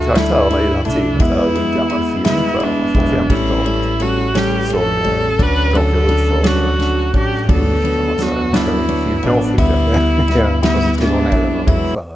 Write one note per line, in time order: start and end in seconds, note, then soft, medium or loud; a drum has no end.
0.00 0.82 D2 loud
0.00 0.15 A3 soft
0.00 0.16 D4 soft
0.00 0.15 E4 soft
0.00 0.19 F#4 medium
0.15 0.49 D3 medium
0.15 0.41 A3 medium
0.15 0.50 A3 medium
0.15 0.41 D4 medium
0.15 0.51 D4 medium
0.15 0.42 E4 loud
0.15 0.87 E4 medium
0.15 0.52 E4 medium
0.15 snare loud
0.15 ride medium
0.50 0.68 D3 medium
0.50 0.76 A3 medium
0.50 0.68 A3 medium
0.50 0.76 D4 medium
0.50 0.68 D4 medium
0.50 0.77 E4 medium
0.50 0.66 E4 medium
0.50 ride soft
0.67 1.04 A3 soft
0.67 1.03 D4 soft
0.67 1.02 E4 medium
0.85 1.20 B1 medium
0.85 1.11 A3 medium
0.85 1.11 D4 medium
0.85 1.23 D4 medium
0.85 1.11 E4 medium
0.85 ride soft
1.03 1.21 A3 soft
1.03 1.21 D4 soft
1.03 1.20 E4 medium
1.20 1.55 E2 medium
1.20 2.91 E2 loud
1.20 1.55 B2 medium
1.20 1.54 E3 medium
1.20 1.46 G#3 medium
1.20 1.55 G#3 medium
1.20 1.46 B3 medium
1.20 1.56 B3 medium
1.20 1.46 E4 medium
1.20 2.26 E4 medium
1.20 1.56 E4 medium
1.20 kick loud
1.20 ride medium
1.55 1.73 E3 medium
1.55 1.81 G#3 medium
1.55 1.73 G#3 medium
1.55 1.81 B3 medium
1.55 1.72 B3 medium
1.55 1.81 E4 medium
1.55 1.71 E4 medium
1.55 ride soft
1.72 2.09 E3 soft
1.72 2.09 G#3 soft
1.72 2.07 B3 medium
1.72 2.06 E4 soft
1.90 2.16 G#3 medium
1.90 2.16 B3 medium
1.90 2.16 E4 medium
1.90 ride soft
2.07 2.25 E3 soft
2.07 2.25 G#3 soft
2.07 2.26 B3 soft
2.07 2.25 E4 medium
2.24 2.60 E2 medium
2.24 2.60 B2 medium
2.24 2.58 E3 medium
2.24 2.51 G#3 medium
2.24 2.60 G#3 medium
2.24 2.51 B3 medium
2.24 2.60 B3 medium
2.24 2.51 E4 loud
2.24 2.64 E4 medium
2.24 2.61 E4 medium
2.24 snare loud
2.24 ride medium
2.60 2.77 E3 medium
2.60 2.86 G#3 medium
2.60 2.78 G#3 medium
2.60 2.86 B3 medium
2.60 2.77 B3 medium
2.60 3.33 D4 loud
2.60 2.86 E4 medium
2.60 2.76 E4 medium
2.60 ride soft
2.77 3.14 E3 soft
2.77 3.13 G#3 soft
2.77 3.12 B3 medium
2.77 3.11 E4 medium
2.95 3.28 E1 medium
2.95 3.21 G#3 medium
2.95 3.21 B3 medium
2.95 3.21 E4 medium
2.95 kick medium
2.95 ride soft
3.12 3.29 E3 soft
3.12 3.31 G#3 medium
3.12 3.30 B3 soft
3.12 3.30 E4 medium
3.30 5.00 A1 loud
3.30 3.65 A2 medium
3.30 3.63 E3 medium
3.30 3.56 G3 medium
3.30 3.64 G3 medium
3.30 3.56 A3 medium
3.30 3.56 C#4 medium
3.30 3.65 C#4 medium
3.30 4.03 E4 medium
3.30 3.66 E4 medium
3.30 kick loud
3.30 ride medium
3.64 3.82 E3 medium
3.64 3.91 G3 medium
3.64 3.83 G3 medium
3.64 3.91 A3 medium
3.64 3.91 C#4 medium
3.64 3.82 C#4 medium
3.64 3.80 E4 medium
3.64 ride soft
3.82 4.18 G3 soft
3.82 4.17 C#4 medium
3.82 4.15 E4 soft
3.99 4.25 G3 medium
3.99 4.26 A3 medium
3.99 4.26 C#4 medium
3.99 4.38 F#4 medium
3.99 ride soft
4.16 4.34 G3 soft
4.16 4.34 C#4 medium
4.16 4.34 E4 medium
4.34 4.69 A2 medium
4.34 4.68 E3 medium
4.34 4.60 G3 medium
4.34 4.69 G3 medium
4.34 4.60 A3 medium
4.34 4.61 C#4 loud
4.34 4.70 C#4 medium
4.34 4.70 E4 medium
4.34 4.74 G4 loud
4.34 snare loud
4.34 ride medium
4.69 4.87 E3 medium
4.69 4.87 G3 medium
4.69 4.95 A3 medium
4.69 4.96 C#4 medium
4.69 4.87 C#4 medium
4.69 4.85 E4 medium
4.69 5.44 A4 loud
4.69 ride soft
4.86 5.23 G3 soft
4.86 5.22 C#4 soft
4.86 5.20 E4 medium
5.04 5.37 A1 medium
5.04 5.30 G3 medium
5.04 5.30 A3 medium
5.04 5.30 C#4 medium
5.04 ride soft
5.22 5.39 G3 soft
5.22 5.39 C#4 medium
5.22 5.39 E4 medium
5.39 7.10 D2 medium
5.39 5.72 D3 medium
5.39 5.65 F#3 medium
5.39 5.73 A3 medium
5.39 5.65 C#4 medium
5.39 5.74 C#4 medium
5.39 5.65 D4 loud
5.39 5.75 F#4 medium
5.39 5.78 B4 loud
5.39 kick loud
5.39 ride medium
5.73 5.91 D3 medium
5.73 6.00 F#3 medium
5.73 5.92 A3 medium
5.73 6.00 C#4 medium
5.73 5.91 C#4 medium
5.73 6.00 D4 medium
5.73 5.90 F#4 medium
5.73 6.48 A4 loud
5.73 ride soft
5.91 6.28 A3 soft
5.91 6.26 C#4 soft
5.91 6.25 F#4 soft
6.08 6.35 F#3 medium
6.08 6.35 C#4 medium
6.08 6.35 D4 medium
6.08 ride soft
6.26 6.44 A3 soft
6.26 6.44 C#4 soft
6.26 6.44 F#4 medium
6.43 6.78 D3 medium
6.43 6.70 F#3 medium
6.43 6.79 A3 medium
6.43 6.70 C#4 medium
6.43 6.80 C#4 medium
6.43 6.70 D4 medium
6.43 6.80 F#4 medium
6.43 7.15 F#4 loud
6.43 snare loud
6.43 ride medium
6.78 6.96 D3 medium
6.78 7.04 F#3 medium
6.78 6.97 A3 medium
6.78 7.05 C#4 medium
6.78 6.97 C#4 medium
6.78 7.05 D4 medium
6.78 6.95 F#4 medium
6.78 snare soft
6.78 ride soft
6.96 7.33 A3 soft
6.96 7.31 C#4 soft
6.96 7.29 F#4 medium
7.13 7.47 A1 medium
7.13 7.39 F#3 medium
7.13 7.40 C#4 medium
7.13 7.40 D4 medium
7.13 7.48 G4 medium
7.13 kick medium
7.13 ride soft
7.31 7.48 A3 soft
7.31 7.49 C#4 soft
7.31 7.48 F#4 soft
7.49 9.19 D2 medium
7.49 7.83 D3 medium
7.49 7.74 F#3 medium
7.49 7.84 A3 medium
7.49 7.74 B3 medium
7.49 7.84 B3 medium
7.49 7.75 D4 medium
7.49 7.85 F#4 medium
7.49 8.23 A4 medium
7.49 kick loud
7.49 ride medium
7.84 8.01 D3 medium
7.84 8.09 F#3 medium
7.84 8.02 A3 medium
7.84 8.09 B3 medium
7.84 8.02 B3 medium
7.84 8.10 D4 medium
7.84 8.00 F#4 medium
7.84 ride soft
8.01 8.37 A3 soft
8.01 8.36 B3 soft
8.01 8.35 F#4 medium
8.18 8.44 F#3 medium
8.18 8.44 B3 medium
8.18 8.45 D4 medium
8.18 8.57 F#4 medium
8.18 snare soft
8.18 ride soft
8.36 8.53 A3 soft
8.36 8.53 B3 medium
8.36 8.53 F#4 medium
8.53 8.87 D3 medium
8.53 8.79 F#3 medium
8.53 8.88 A3 medium
8.53 8.79 B3 medium
8.53 8.88 B3 medium
8.53 8.79 D4 loud
8.53 9.27 E4 loud
8.53 8.89 F#4 medium
8.53 snare loud
8.53 ride medium
8.88 9.05 D3 medium
8.88 9.14 F#3 medium
8.88 9.06 A3 medium
8.88 9.14 B3 medium
8.88 9.06 B3 medium
8.88 9.14 D4 medium
8.88 9.04 F#4 medium
8.88 ride soft
9.06 9.42 A3 soft
9.06 9.41 B3 medium
9.06 9.39 F#4 medium
9.23 9.56 A1 medium
9.23 9.49 F#3 medium
9.23 9.49 B3 medium
9.23 9.49 D4 medium
9.23 9.59 D4 medium
9.23 ride soft
9.40 9.58 A3 soft
9.40 9.58 B3 soft
9.40 9.58 F#4 medium
9.57 11.32 D2 loud
9.57 9.91 D3 medium
9.57 9.84 G3 medium
9.57 9.92 G3 medium
9.57 9.84 B3 medium
9.57 9.93 B3 medium
9.57 9.84 E4 medium
9.57 9.94 E4 medium
9.57 10.60 E4 loud
9.57 kick loud
9.57 ride medium
9.92 10.10 D3 medium
9.92 10.18 G3 medium
9.92 10.11 G3 medium
9.92 10.19 B3 medium
9.92 10.10 B3 medium
9.92 10.19 E4 medium
9.92 10.09 E4 medium
9.92 ride soft
10.10 10.46 G3 soft
10.10 10.45 B3 soft
10.10 10.43 E4 medium
10.28 10.54 G3 medium
10.28 10.54 B3 medium
10.28 10.54 E4 medium
10.28 snare soft
10.28 ride soft
10.45 10.62 G3 soft
10.45 10.63 B3 medium
10.45 10.62 E4 medium
10.62 10.96 D3 medium
10.62 10.88 G3 medium
10.62 10.98 G3 medium
10.62 10.88 B3 medium
10.62 10.98 B3 medium
10.62 10.89 E4 loud
10.62 10.98 E4 medium
10.62 10.96 E4 medium
10.62 snare loud
10.62 ride medium
10.98 11.15 D3 medium
10.98 11.24 G3 medium
10.98 11.16 G3 medium
10.98 11.24 B3 medium
10.98 11.15 B3 medium
10.98 11.65 D4 loud
10.98 11.24 E4 medium
10.98 11.14 E4 medium
10.98 snare soft
10.98 ride soft
11.15 11.51 G3 soft
11.15 11.50 B3 soft
11.15 11.48 E4 medium
11.32 11.65 B1 medium
11.32 11.58 G3 medium
11.32 11.58 B3 medium
11.32 11.58 E4 medium
11.32 kick medium
11.32 ride soft
11.49 11.68 G3 soft
11.49 11.68 B3 soft
11.49 11.67 E4 medium
11.67 11.95 E2 medium
11.67 11.95 E2 loud
11.67 11.95 B2 medium
11.67 11.93 F#3 medium
11.67 11.95 F#3 medium
11.67 11.93 G#3 medium
11.67 11.95 G#3 medium
11.67 11.95 B3 medium
11.67 11.93 E4 medium
11.67 11.95 E4 medium
11.67 kick loud
11.67 ride medium
11.71 11.95 E4 medium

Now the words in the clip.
karaktärerna i det här teamet är ju en gammal filmstjärna från Ja. 50-talet. Som eh, råkar ut för eh, en olycka kan man säga. Hon spelar in en film i Afrika. Ja, ja, och så trillar hon ner i någon sjö.